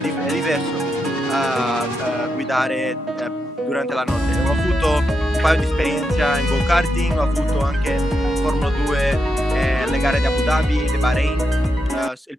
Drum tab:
CC |----------------|----------------|x---------------|----------------|
SH |x-xxx-xxx-xxx-xx|----------------|x-xxx-xxx-xxx-xx|x-xxx-xxx-xxx-xx|
BD |----------------|----------------|o---o---o---o---|o---o---o---o---|

CC |----------------|----------------|
SH |x-xxx-xxx-xxx-xx|x-xxx-xxx-xxx-xx|
BD |o---o---o---o---|o---o---o---o---|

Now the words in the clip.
di, è diverso uh, guidare eh, durante la notte. Ho avuto un paio di esperienze in go-karting, ho avuto anche in Formula 2 eh, le gare di Abu Dhabi, di Bahrain. il